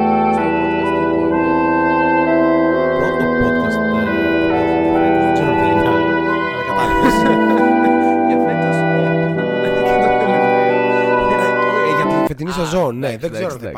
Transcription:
Already playing: E2 A3 F#4 A4 G5
0.38 G3 E4 B4 A5
0.84 B5
1.31 C4 C5 A5
2.25 E4 C5 E5
2.72 F#4
3.17 B3 G4
3.62 A3
4.06 E2 G3 E4 B4
4.51 A4 F#5
4.95 B4 G5
5.40 A5
5.83 B5
6.28 C6
6.69 G2 G3 E4 B5
7.12 A3
7.57 B3 G5
8.01 B3
8.44 E3 G4 B4
9.36 B2 G3 D4 B4
9.82 F#5
10.25 G3 B4 G5
10.29 D4
10.70 A5
11.12 G3 D4 B5
11.16 B4
11.57 C6
12.03 C3 G3 E4 A4

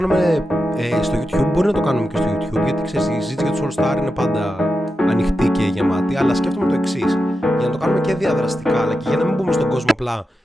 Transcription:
0.10 E3 G#3 D#4
0.50 E3 G#3 D#4
0.91 E3 G#3 D#4
1.33 E3 G#3 D#4
1.74 E3 G#3 D#4
2.15 E3 G#3 D#4
2.56 E3 G#3 D#4
2.96 E3 G#3 D#4
3.38 E3 G#3 D#4
3.78 E3 G#3 D#4
4.18 E3 G#3 D#4
4.59 E3 G#3 D#4
4.99 F#3 A3 C#4
5.39 F#3 A3 C#4
5.80 F#3 A3 C#4
6.20 F#3 A3 C#4
6.61 F#3 A3 C#4
7.02 F#3 A3 C#4
7.43 D#3 A3 B3
7.83 D#3 A3 B3
8.25 D#3 A3 B3
8.65 D#3 A3 B3
9.06 D#3 A3 B3
9.47 D#3 A3 B3

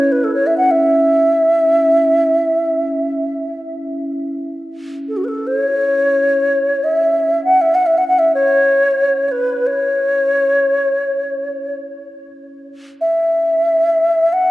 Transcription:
Already playing: C#4 E4 C#5
0.12 B4
0.24 A4
0.34 C#5
0.47 E5
0.58 F#5
0.71 E5
5.09 A4
5.17 F#4
5.24 A4 B4
5.47 C#5
6.84 E5
7.45 F#5
7.61 E5
7.75 F#5
7.86 E5
7.98 F#5
8.08 F#5
8.19 E5
8.35 C#5
9.28 B4 C#5
9.67 C#5
13.01 E5
14.33 F#5

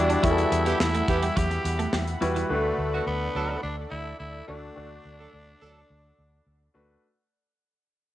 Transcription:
Already playing: E2 G3 D4 E4 F#4 D5 E5 F#5 B5
0.09 D4, closed hi-hat
0.23 E2 E3 G3 E4 F#4 G#4, kick, closed hi-hat
0.31 A4
0.38 closed hi-hat
0.52 E2, muted clean electric guitar stroke, closed hi-hat
0.66 E3 B3 G4, closed hi-hat
0.80 E2 E4, snare
0.95 A3, closed hi-hat
1.08 E2 E3 B3 G4, muted clean electric guitar stroke, kick, closed hi-hat
1.22 G3, closed hi-hat
1.37 E2 F#3 G4, kick, closed hi-hat
1.51 muted clean electric guitar stroke, closed hi-hat
1.65 E2, closed hi-hat
1.79 A3, closed hi-hat
1.93 E2 G3, snare
2.08 closed hi-hat
2.21 E2 G3 E4 F#4 B4, muted clean electric guitar stroke, closed hi-hat
2.36 E3, closed hi-hat
2.49 D2 D3 A3 D4 F#4 A4 B4 D5
2.78 D2
2.93 D3 B3 F#4
3.07 D2 B3
3.35 D2 F#3 D4 A4
3.63 D2 D4
3.90 D2 E4
4.19 D2 E4
4.47 D2 A3 D4 F#4 D5
4.75 D2 D3 A3 D4 F#4 D5
5.05 D2
5.19 F#3 D4 A4
5.33 D2
5.61 D2 F#3 D4 A4
5.90 D2
6.18 D2
6.46 D2
6.74 D2 A3 D4 F#4 B4

